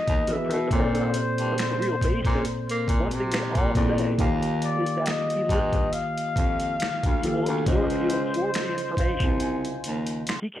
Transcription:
0.00 0.34 D#5 loud
0.08 0.26 D#2 medium
0.08 kick medium
0.08 closed hi-hat medium
0.27 0.68 E3 medium
0.27 0.69 B3 medium
0.27 0.69 F#4 medium
0.27 0.69 G#4 medium
0.27 0.70 B4 medium
0.27 closed hi-hat medium
0.33 0.74 E5 loud
0.51 0.70 B2 medium
0.51 closed hi-hat soft
0.71 1.10 A#2 loud
0.71 2.35 A#2 medium
0.71 2.36 A#3 medium
0.71 2.36 C4 medium
0.71 2.36 A4 medium
0.71 0.79 C#5 medium
0.71 kick loud
0.71 closed hi-hat medium
0.76 3.30 C5 medium
0.81 2.40 D5 medium
0.95 closed hi-hat soft
1.14 closed hi-hat medium
1.38 1.57 G2 medium
1.38 closed hi-hat soft
1.58 finger snap medium
1.58 snare loud
1.58 closed hi-hat medium
1.82 closed hi-hat soft
2.01 2.12 A#2 soft
2.01 kick medium
2.01 closed hi-hat medium
2.25 2.43 A#2 loud
2.25 kick medium
2.25 snare soft
2.25 closed hi-hat soft
2.45 closed hi-hat medium
2.69 2.87 A#3 medium
2.69 closed hi-hat soft
2.88 3.16 A#2 medium
2.88 kick medium
2.88 closed hi-hat medium
3.11 3.51 C3 medium
3.11 closed hi-hat medium
3.32 finger snap medium
3.32 snare loud
3.32 closed hi-hat medium
3.55 3.73 A#2 medium
3.55 kick medium
3.55 closed hi-hat soft
3.75 4.14 E2 loud
3.75 4.16 A#2 medium
3.75 4.16 A#3 medium
3.75 4.16 C4 medium
3.75 4.17 A4 medium
3.75 4.17 D5 medium
3.75 kick loud
3.75 snare soft
3.75 closed hi-hat medium
3.98 closed hi-hat medium
4.18 4.78 D#2 loud
4.18 5.83 D#3 medium
4.18 5.83 A#3 medium
4.18 5.83 F4 medium
4.18 5.83 G4 medium
4.18 5.84 F5 loud
4.18 kick loud
4.18 closed hi-hat medium
4.43 closed hi-hat soft
4.62 5.08 D5 loud
4.62 closed hi-hat medium
4.86 closed hi-hat soft
5.06 5.95 D#5 loud
5.06 finger snap medium
5.06 snare loud
5.06 closed hi-hat medium
5.30 closed hi-hat soft
5.49 5.88 G2 loud
5.49 kick medium
5.49 closed hi-hat medium
5.73 kick medium
5.73 closed hi-hat soft
5.93 7.67 F5 loud
5.93 closed hi-hat medium
6.18 closed hi-hat soft
6.36 6.75 F2 medium
6.36 kick medium
6.36 closed hi-hat medium
6.60 closed hi-hat soft
6.80 6.90 D2 soft
6.80 finger snap medium
6.80 snare loud
6.80 closed hi-hat medium
7.03 7.22 D2 medium
7.03 kick loud
7.03 closed hi-hat medium
7.23 7.64 D#3 medium
7.23 7.64 A#3 medium
7.23 7.65 F4 medium
7.23 7.65 G4 medium
7.23 7.65 A4 medium
7.23 closed hi-hat medium
7.46 7.65 D2 loud
7.46 closed hi-hat medium
7.66 8.44 C#2 loud
7.66 9.31 C#3 medium
7.66 9.31 C#4 medium
7.66 9.31 F4 medium
7.66 10.24 C5 medium
7.66 9.31 C5 medium
7.66 9.32 D#5 medium
7.66 kick loud
7.66 closed hi-hat medium
7.90 closed hi-hat soft
8.10 closed hi-hat medium
8.34 closed hi-hat soft
8.54 finger snap medium
8.54 snare loud
8.54 closed hi-hat medium
8.78 closed hi-hat soft
8.97 9.07 C2 soft
8.97 9.38 F5 medium
8.97 kick medium
8.97 closed hi-hat medium
9.20 9.77 C2 loud
9.20 kick medium
9.20 closed hi-hat soft
9.40 10.24 G#5 medium
9.40 closed hi-hat medium
9.65 closed hi-hat soft
9.84 10.23 D#2 medium
9.84 closed hi-hat medium
10.07 closed hi-hat medium
10.27 10.40 C6 medium
10.27 finger snap medium
10.27 snare loud
10.27 closed hi-hat medium

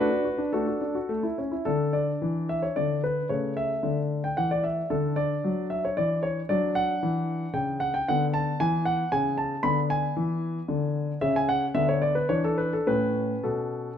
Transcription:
0.00 0.23 F#4 medium
0.00 0.49 B4 medium
0.10 0.26 D4 soft
0.25 0.40 F#4 soft
0.38 0.52 D4 soft
0.53 0.67 A3 medium
0.53 0.80 D4 soft
0.53 0.66 F#4 soft
0.53 1.34 A4 medium
0.67 0.83 F#4 soft
0.81 0.97 D4 soft
0.95 1.10 F#4 soft
1.09 1.24 A3 medium
1.23 1.39 E4 soft
1.38 1.53 C#4 soft
1.51 1.66 E4 soft
1.65 2.10 D3 soft
1.65 3.25 D4 soft
1.65 1.93 A4 medium
1.93 2.48 D5 medium
2.22 2.65 E3 soft
2.49 2.63 E5 medium
2.62 2.76 C#5 soft
2.76 3.19 D3 soft
2.76 3.00 D5 medium
3.04 3.27 B4 medium
3.29 3.72 C#3 soft
3.29 4.86 A3 soft
3.29 3.53 C#5 medium
3.57 3.96 E5 medium
3.83 4.25 D3 soft
4.24 4.37 G5 medium
4.37 4.80 E3 soft
4.37 4.50 F#5 medium
4.51 4.64 D5 medium
4.64 4.88 E5 medium
4.90 5.33 D3 medium
4.90 6.46 D4 soft
4.90 5.14 A4 medium
5.16 5.66 D5 medium
5.44 5.87 F#3 soft
5.70 5.83 E5 medium
5.85 5.97 C#5 medium
5.97 6.40 E3 soft
5.97 6.21 D5 medium
6.23 6.39 C#5 medium
6.49 6.92 F#3 medium
6.49 8.03 D4 soft
6.49 6.73 D5 medium
6.75 7.54 F#5 medium
7.03 7.44 E3 medium
7.53 7.96 C#3 soft
7.53 7.80 G5 medium
7.80 7.94 F#5 medium
7.94 8.07 G5 medium
8.08 8.50 D3 medium
8.08 9.61 B3 soft
8.08 8.24 F#5 medium
8.34 8.60 A5 medium
8.60 9.02 E3 medium
8.60 8.83 G#5 medium
8.85 9.12 F#5 medium
9.12 9.54 C#3 medium
9.12 9.38 G#5 medium
9.38 9.64 A5 medium
9.63 10.05 D3 medium
9.63 11.16 B3 soft
9.63 9.79 B5 medium
9.90 11.17 G#5 medium
10.16 10.58 E3 medium
10.68 11.11 D3 medium
11.21 11.64 C#3 medium
11.21 11.71 C#4 soft
11.21 11.34 E5 medium
11.36 11.49 G#5 medium
11.49 11.64 F#5 medium
11.74 12.18 D3 medium
11.74 12.26 B3 soft
11.74 11.88 E5 medium
11.89 12.02 C#5 medium
12.02 12.15 D5 medium
12.15 12.29 B4 medium
12.29 12.75 E3 soft
12.29 12.82 D4 soft
12.29 12.43 C#5 medium
12.44 12.58 A4 medium
12.58 12.72 B4 medium
12.73 12.87 A4 medium
12.87 13.33 A2 soft
12.87 13.97 C#4 soft
12.87 13.44 B4 medium
13.43 13.89 B2 soft
13.43 13.97 A4 medium

